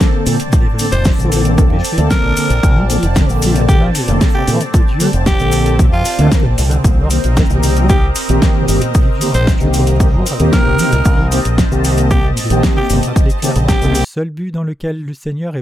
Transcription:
Already playing: analog polysynth D3 A#3 C4 A4, analog synth pad C4 D5 A5
0.00 kick, snare, closed hi-hat, cabasa
0.26 fingered electric bass A#2, analog polysynth D3 A#3 C4 A4, open hi-hat, cabasa
0.40 closed hi-hat, cabasa
0.52 kick, closed hi-hat, cabasa
0.78 analog polysynth D3 A#3 C4 A4, open hi-hat, cabasa
0.92 fingered electric bass F1, tenor saxophone C5, closed hi-hat, cabasa
1.05 kick, snare, closed hi-hat, cabasa
1.18 fingered electric bass A#1, analog polysynth D3 A#3 C4 A4, cabasa
1.32 open hi-hat, cabasa
1.45 closed hi-hat, cabasa
1.57 analog polysynth D3 A#3 C4 A4, kick, closed hi-hat, cabasa
1.71 fingered electric bass F2
1.84 open hi-hat, cabasa
1.97 fingered electric bass D2, analog polysynth D3 A#3 C4 A4, closed hi-hat, cabasa
2.11 tenor saxophone A#4, kick, snare, closed hi-hat, cabasa
2.24 fingered electric bass A#1
2.36 analog polysynth D3 A#3 C4 A4, open hi-hat, cabasa
2.50 fingered electric bass A#1, closed hi-hat, cabasa
2.63 fingered electric bass A#1, kick, closed hi-hat, cabasa
2.89 analog polysynth D3 A#3 C4 A4, open hi-hat, cabasa
3.03 fingered electric bass F1, closed hi-hat, cabasa
3.16 kick, snare, closed hi-hat, cabasa
3.29 fingered electric bass A#1, analog polysynth D3 A#3 C4 A4, cabasa
3.42 open hi-hat, cabasa
3.56 closed hi-hat, cabasa
3.68 analog polysynth D3 A#3 C4 A4, tenor saxophone G4, kick, closed hi-hat, cabasa
3.95 open hi-hat, cabasa
4.08 fingered electric bass F1, analog polysynth D3 A#3 C4 A4, closed hi-hat, cabasa
4.21 kick, snare, closed hi-hat, cabasa
4.34 tenor saxophone G4
4.47 fingered electric bass A#2, analog polysynth D3 A#3 C4 A4, open hi-hat, cabasa
4.61 closed hi-hat, cabasa
4.74 kick, closed hi-hat, cabasa
4.99 analog polysynth D3 A#3 C4 A4, open hi-hat, cabasa
5.13 fingered electric bass F1, closed hi-hat, cabasa
5.26 tenor saxophone G4, kick, snare, closed hi-hat, cabasa
5.39 fingered electric bass A#1, analog polysynth D3 A#3 C4 A4, cabasa
5.52 open hi-hat, cabasa
5.66 closed hi-hat, cabasa
5.78 analog polysynth D3 A#3 C4 A4, kick, closed hi-hat, cabasa
5.92 fingered electric bass F2, tenor saxophone F4
6.05 open hi-hat, cabasa
6.18 fingered electric bass D2, analog polysynth D3 A#3 C4 A4, closed hi-hat, cabasa
6.31 analog polysynth D3 A#3 C4 A#4, kick, snare, closed hi-hat, cabasa
6.45 fingered electric bass A#1
6.58 fingered electric bass C2, analog synth pad A#4 D#5, open hi-hat, cabasa
6.71 closed hi-hat, cabasa
6.84 fingered electric bass C2, kick, closed hi-hat, cabasa
7.10 analog polysynth D#3 A#3 C4 G4, open hi-hat, cabasa
7.24 fingered electric bass A#1, closed hi-hat, cabasa
7.37 kick, snare, closed hi-hat, cabasa
7.50 fingered electric bass C2, analog polysynth D#3 A#3 C4 G4, cabasa
7.63 open hi-hat, cabasa
7.76 closed hi-hat, cabasa
7.89 analog polysynth D#3 A#3 C4 G4, tenor saxophone G4, kick, closed hi-hat, cabasa
8.15 open hi-hat, cabasa
8.28 fingered electric bass A#1, analog polysynth D#3 A#3 C4 G4, closed hi-hat, cabasa
8.42 kick, snare, closed hi-hat, cabasa
8.68 fingered electric bass G1, analog polysynth D#3 A#3 C4 G4, open hi-hat, cabasa
8.81 closed hi-hat, cabasa
8.94 kick, closed hi-hat, cabasa
9.21 analog polysynth D#3 A#3 C4 G4, open hi-hat, cabasa
9.34 fingered electric bass A#1, tenor saxophone C5, closed hi-hat, cabasa
9.47 kick, snare, closed hi-hat, cabasa
9.60 fingered electric bass C2, analog polysynth D#3 A#3 C4 G4, cabasa
9.74 open hi-hat, cabasa
9.87 closed hi-hat, cabasa
10.00 analog polysynth D#3 A#3 C4 G4, kick, closed hi-hat, cabasa
10.13 fingered electric bass G1
10.26 open hi-hat, cabasa
10.39 fingered electric bass D#2, analog polysynth D#3 A#3 C4 G4, closed hi-hat, cabasa
10.53 tenor saxophone A#4, kick, snare, closed hi-hat, cabasa
10.66 fingered electric bass C2
10.79 analog polysynth D#3 A#3 C4 G4, analog synth pad A5, muted fingered electric bass stroke, open hi-hat, cabasa
10.92 fingered electric bass C2, closed hi-hat, cabasa
11.05 fingered electric bass C2, kick, closed hi-hat, cabasa
11.31 analog polysynth D#3 A#3 C4 G4, open hi-hat, cabasa
11.45 fingered electric bass A#1, closed hi-hat, cabasa
11.58 kick, snare, closed hi-hat, cabasa
11.71 fingered electric bass C2, analog polysynth D#3 A#3 C4 G4, cabasa
11.84 open hi-hat, cabasa
11.97 closed hi-hat, cabasa
12.10 analog polysynth D#3 A#3 C4 G4, tenor saxophone G4, kick, closed hi-hat, cabasa
12.37 open hi-hat, cabasa
12.49 fingered electric bass A#1, analog polysynth D#3 A#3 C4 G4, closed hi-hat, cabasa
12.63 kick, snare, closed hi-hat, cabasa
12.77 tenor saxophone G4
12.89 fingered electric bass G1, analog polysynth D#3 A#3 C4 G4, open hi-hat, cabasa
13.03 closed hi-hat, cabasa
13.16 kick, closed hi-hat, cabasa
13.30 cabasa
13.42 analog polysynth D#3 A#3 C4 G4, open hi-hat, cabasa
13.56 fingered electric bass A#1, closed hi-hat, cabasa
13.68 tenor saxophone G4, kick, snare, closed hi-hat, cabasa
13.81 fingered electric bass C2, analog polysynth D#3 A#3 C4 G4, cabasa
13.95 open hi-hat, cabasa

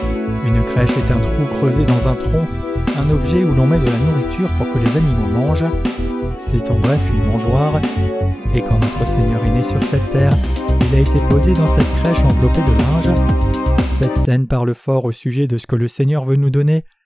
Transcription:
Already playing: string section A3 E4 F#4 B4 C#5
0.02 analog synth bass A1, analog polysynth C#4 E4 F#4 A4
0.15 analog polysynth C#4 E4 F#4 A4
0.27 analog synth bass A1
0.52 analog synth bass A1
0.64 analog polysynth C#4 E4 F#4 A4
0.77 analog synth bass A1
0.89 snare
1.01 analog synth bass A1
1.14 analog synth bass A1, analog polysynth C#4 E4 F#4 A4
1.26 analog synth bass A1
1.51 analog synth bass A2
1.63 analog polysynth C#4 E4 F#4 A4
1.76 analog synth bass A1
1.88 snare
2.01 analog synth bass A1
2.13 analog polysynth C#4 E4 F#4 B4
2.25 analog synth bass A1
2.38 string section B3 G4
2.50 analog synth bass E1
2.63 analog polysynth B3 E4 G4 B4
2.75 analog synth bass E1
2.87 snare
3.00 analog synth bass E1
3.12 analog synth bass E1, analog polysynth B3 E4 G4 B4
3.24 analog synth bass E1
3.49 analog synth bass E1
3.62 analog polysynth B3 E4 G4 B4
3.74 analog synth bass E1
3.87 snare
3.99 analog synth bass E1, analog polysynth B3 E4 G4 B4
4.11 analog polysynth B3 E4 G4 B4
4.24 analog synth bass E1
4.49 analog synth bass E1
4.61 analog polysynth B3 E4 G4 B4
4.73 analog synth bass E1
4.86 snare
4.98 analog synth bass E1
5.10 analog synth bass E1, analog polysynth B3 E4 G4 B4
5.23 analog synth bass E1
5.48 analog synth bass E2
5.60 analog polysynth B3 E4 G4 B4
5.73 analog synth bass E1
5.85 snare
5.97 analog synth bass E1, analog polysynth B3 E4 G4 B4
6.10 analog polysynth B3 E4 G4 B4
6.22 analog synth bass E1
6.35 string section A3 C#4 F#4
6.47 analog synth bass F#1
6.59 analog polysynth C#4 F#4 A4 C#5
6.72 analog synth bass F#1
6.84 snare
6.96 analog synth bass F#1
7.09 analog synth bass F#1, analog polysynth C#4 F#4 A4 C#5
7.21 analog synth bass F#1
7.46 analog synth bass F#1
7.58 analog polysynth C#4 F#4 A4 C#5
7.71 analog synth bass F#1
7.83 snare
7.96 analog synth bass F#1, analog polysynth C#4 F#4 A4 C#5
8.08 analog polysynth C#4 F#4 A4 C#5
8.21 analog synth bass F#1
8.33 string section G3 B3 F4
8.45 analog synth bass G1
8.58 analog polysynth D4 F4 G4 B4
8.70 analog synth bass G1
8.82 snare
8.95 analog synth bass G1
9.07 analog synth bass G1, analog polysynth D4 F4 G4 B4
9.20 analog synth bass G1
9.32 swell
9.45 analog synth bass G1
9.57 analog polysynth D4 F4 G4 B4
9.69 analog synth bass G1
9.82 snare
9.94 analog synth bass G1
10.06 analog polysynth D4 F4 G4 D5
10.19 analog synth bass G1
10.31 string section G3 C4 D#4, kick, closed hi-hat, crash, cabasa
10.44 analog synth bass C2, snare, closed hi-hat
10.56 analog polysynth C4 D#4 G4 C5, closed hi-hat, cabasa
10.68 analog synth bass C2, closed hi-hat, cabasa
10.81 kick, snare, closed hi-hat, cabasa
10.93 analog synth bass C2, closed hi-hat
11.06 analog synth bass C2, analog polysynth C4 D#4 G4 C5, closed hi-hat, cabasa
11.18 analog synth bass C2, closed hi-hat, cabasa
11.30 kick, closed hi-hat, cabasa
11.43 analog synth bass C2, closed hi-hat
11.55 analog polysynth C4 D#4 G4 C5, closed hi-hat, cabasa
11.68 analog synth bass C2, closed hi-hat, cabasa
11.80 kick, snare, closed hi-hat, cabasa
11.92 analog synth bass C2, closed hi-hat
12.05 analog polysynth C4 D#4 G4 D5, closed hi-hat, cabasa
12.17 analog synth bass C2, closed hi-hat, cabasa
12.30 kick, closed hi-hat, cabasa
12.42 analog synth bass C2, closed hi-hat
12.54 analog polysynth C4 D#4 G4 C5, closed hi-hat, cabasa
12.67 analog synth bass C2, closed hi-hat, cabasa
12.79 kick, snare, closed hi-hat, cabasa
12.91 analog synth bass C2, closed hi-hat
13.04 analog synth bass C2, analog polysynth C4 D#4 G4 C5, closed hi-hat, cabasa
13.16 analog synth bass C2, closed hi-hat, cabasa
13.29 kick, closed hi-hat, cabasa
13.41 analog synth bass G1, closed hi-hat
13.53 analog polysynth C4 D#4 G4 C5, closed hi-hat, cabasa
13.66 analog synth bass C2, closed hi-hat, cabasa
13.78 kick, snare, closed hi-hat, cabasa
13.91 analog synth bass C2, closed hi-hat
14.03 analog polysynth C4 D#4 G4 D5, closed hi-hat, cabasa
14.15 analog synth bass C2, closed hi-hat, cabasa

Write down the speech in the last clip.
Une crèche est un trou creusé dans un tronc, un objet où l'on met de la nourriture pour que les animaux mangent. C'est en bref une mangeoire. Et quand notre Seigneur est né sur cette terre, il a été posé dans cette crèche enveloppée de linge. Cette scène parle fort au sujet de ce que le Seigneur veut nous donner